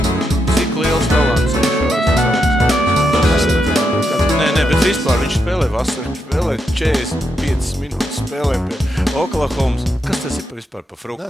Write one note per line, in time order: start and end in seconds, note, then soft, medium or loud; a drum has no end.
0.00 1.06 C#3 medium
0.00 1.08 E3 medium
0.00 3.19 F#3 medium
0.00 1.06 A3 medium
0.00 0.24 A3 medium
0.00 1.06 C#4 medium
0.00 1.06 E4 medium
0.00 1.07 E4 medium
0.00 0.24 E4 medium
0.00 1.07 G#5 medium
0.00 tambourine medium
0.04 0.19 F#2 loud
0.04 0.24 G#3 medium
0.04 0.24 G#4 medium
0.04 closed hi-hat medium
0.21 snare medium
0.30 0.38 F#2 soft
0.30 kick medium
0.30 closed hi-hat medium
0.30 tambourine medium
0.47 0.56 F#2 medium
0.47 0.62 G#3 medium
0.47 0.62 A3 medium
0.47 0.62 E4 medium
0.47 0.62 G#4 medium
0.47 kick medium
0.47 closed hi-hat medium
0.57 snare loud
0.57 closed hi-hat medium
0.57 tambourine loud
0.83 0.98 F#1 medium
0.83 1.03 G#3 medium
0.83 1.03 A3 medium
0.83 1.03 E4 medium
0.83 1.03 G#4 medium
0.83 open hi-hat medium
0.83 tambourine medium
1.01 1.09 A#1 medium
1.01 snare medium
1.01 closed hi-hat soft
1.10 1.47 B1 loud
1.10 3.21 D3 medium
1.10 3.18 A3 medium
1.10 3.21 A3 medium
1.10 1.30 A3 loud
1.10 1.30 B3 loud
1.10 3.19 B3 medium
1.10 5.31 B3 medium
1.10 1.30 D4 medium
1.10 3.19 D4 medium
1.10 3.21 F#4 medium
1.10 3.20 F#4 medium
1.10 1.30 A4 loud
1.10 1.48 B4 loud
1.10 kick loud
1.10 closed hi-hat medium
1.37 kick loud
1.37 closed hi-hat medium
1.37 tambourine medium
1.46 1.57 C5 medium
1.53 1.62 C#2 medium
1.53 1.62 A3 medium
1.53 1.62 B3 medium
1.53 1.62 D4 medium
1.53 1.62 A4 medium
1.53 1.93 C#5 loud
1.53 closed hi-hat medium
1.63 1.70 D2 soft
1.63 1.83 A3 medium
1.63 1.83 B3 medium
1.63 1.83 D4 medium
1.63 1.83 A4 medium
1.63 snare loud
1.63 closed hi-hat medium
1.63 tambourine medium
1.80 1.88 D2 loud
1.90 2.19 E5 loud
1.90 closed hi-hat medium
1.90 tambourine medium
2.07 2.15 E2 medium
2.07 2.16 A3 medium
2.07 2.15 B3 medium
2.07 2.15 D4 medium
2.07 2.16 A4 medium
2.07 kick medium
2.07 closed hi-hat medium
2.16 2.31 B2 loud
2.16 2.36 A3 medium
2.16 2.36 B3 medium
2.16 2.36 D4 medium
2.16 2.36 A4 loud
2.16 2.73 F#5 loud
2.16 closed hi-hat medium
2.16 tambourine medium
2.34 snare medium
2.43 2.50 B2 soft
2.43 kick loud
2.43 closed hi-hat medium
2.43 tambourine medium
2.60 2.68 B2 loud
2.60 2.74 A3 medium
2.60 2.74 B3 medium
2.60 2.74 D4 medium
2.60 2.74 A4 medium
2.60 kick medium
2.60 closed hi-hat medium
2.69 3.25 D5 loud
2.69 snare loud
2.69 closed hi-hat medium
2.69 tambourine loud
2.86 2.95 F#2 medium
2.86 3.01 A3 medium
2.86 3.01 B3 medium
2.86 3.01 D4 medium
2.86 3.01 A4 medium
2.96 3.11 D2 loud
2.96 open hi-hat medium
2.96 tambourine medium
3.13 3.21 D#2 loud
3.13 3.27 A3 medium
3.13 3.27 B3 medium
3.13 3.21 D4 medium
3.13 3.27 A4 medium
3.13 snare medium
3.13 closed hi-hat medium
3.22 3.60 E2 loud
3.22 5.33 D3 medium
3.22 5.33 E3 medium
3.22 5.31 G#3 medium
3.22 5.33 G#3 medium
3.22 3.42 G#3 loud
3.22 5.31 B3 medium
3.22 3.42 D4 loud
3.22 5.32 D4 medium
3.22 3.42 E4 medium
3.22 5.33 E4 medium
3.22 5.32 F#4 medium
3.22 3.42 G#4 loud
3.22 3.79 B4 loud
3.22 kick loud
3.22 closed hi-hat medium
3.49 kick medium
3.49 closed hi-hat medium
3.49 tambourine medium
3.66 3.74 E2 medium
3.66 3.75 G#3 medium
3.66 3.74 D4 medium
3.66 3.74 E4 medium
3.66 3.75 G#4 medium
3.66 closed hi-hat medium
3.75 3.83 G#2 medium
3.75 3.96 G#3 medium
3.75 3.95 D4 medium
3.75 3.95 E4 medium
3.75 3.96 G#4 medium
3.75 4.32 D5 medium
3.75 snare loud
3.75 closed hi-hat medium
3.75 tambourine medium
3.93 4.01 G#2 medium
4.02 open hi-hat medium
4.02 tambourine medium
4.19 4.27 E2 medium
4.19 4.28 G#3 medium
4.19 4.27 D4 medium
4.19 4.28 E4 medium
4.19 4.28 G#4 medium
4.19 kick medium
4.19 closed hi-hat medium
4.29 4.43 E3 loud
4.29 4.49 G#3 medium
4.29 4.48 D4 medium
4.29 4.49 E4 medium
4.29 4.49 G#4 medium
4.29 4.58 C#5 medium
4.29 closed hi-hat medium
4.29 tambourine medium
4.46 snare medium
4.55 4.62 E3 soft
4.55 5.09 B4 medium
4.55 kick medium
4.55 closed hi-hat medium
4.55 tambourine medium
4.72 4.81 E3 loud
4.72 4.87 G#3 medium
4.72 4.87 D4 medium
4.72 4.87 E4 medium
4.72 4.87 G#4 medium
4.72 kick medium
4.72 closed hi-hat medium
4.82 snare loud
4.82 closed hi-hat medium
4.82 tambourine loud
5.08 5.23 E2 loud
5.08 5.28 G#3 medium
5.08 5.28 D4 medium
5.08 5.28 E4 medium
5.08 5.28 G#4 medium
5.08 kick loud
5.08 open hi-hat medium
5.08 tambourine medium
5.26 5.34 G#1 medium
5.26 closed hi-hat soft
5.35 5.72 A1 loud
5.35 kick loud
5.35 closed hi-hat medium
5.61 kick medium
5.61 closed hi-hat medium
5.79 5.87 B1 medium
5.79 closed hi-hat medium
5.88 snare loud
5.88 closed hi-hat medium
6.05 6.13 C#2 medium
6.15 closed hi-hat medium
6.32 6.40 E2 medium
6.32 kick medium
6.32 closed hi-hat medium
6.41 6.56 A2 loud
6.41 closed hi-hat medium
6.59 snare medium
6.68 6.75 A2 soft
6.68 kick medium
6.68 closed hi-hat medium
6.85 6.93 A2 medium
6.85 kick medium
6.85 closed hi-hat soft
6.94 snare loud
6.94 closed hi-hat medium
7.11 7.19 E2 medium
7.21 7.35 E1 medium
7.21 closed hi-hat medium
7.38 7.46 F1 medium
7.38 snare medium
7.38 closed hi-hat soft
7.48 7.84 F#1 loud
7.48 kick loud
7.48 closed hi-hat medium
7.74 closed hi-hat medium
7.91 7.99 F#1 medium
7.91 closed hi-hat medium
8.01 8.08 A1 soft
8.01 snare loud
8.01 closed hi-hat medium
8.17 8.26 A1 medium
8.27 closed hi-hat medium
8.44 8.52 F#1 medium
8.44 kick medium
8.44 closed hi-hat medium
8.54 8.68 F#2 loud
8.54 closed hi-hat medium
8.71 snare medium
8.80 8.87 F#2 soft
8.80 kick medium
8.80 closed hi-hat medium
8.97 9.05 F#2 medium
8.97 kick medium
8.97 closed hi-hat medium
9.07 snare loud
9.07 closed hi-hat medium
9.33 9.48 F#1 medium
9.33 closed hi-hat medium
9.50 9.58 A#1 medium
9.50 snare medium
9.50 closed hi-hat soft
9.60 9.97 B1 loud
9.60 kick loud
9.60 closed hi-hat medium
9.86 kick medium
9.86 closed hi-hat medium
10.04 10.12 C#2 medium
10.04 closed hi-hat medium
10.13 snare loud
10.13 closed hi-hat medium
10.30 10.38 D2 medium
10.39 closed hi-hat medium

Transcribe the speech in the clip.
nu, cik liels talants ir šovs tas Aleksandrs. Nu, tas, Nu, mēs jau uh, redzējām arī kāds Nē, nē, bet vispār viņš spēlē vasarā. Viņš spēlē 45 minūtes, spēlē pie Oklahomas. Kas tas ir pa vispār par fruktu?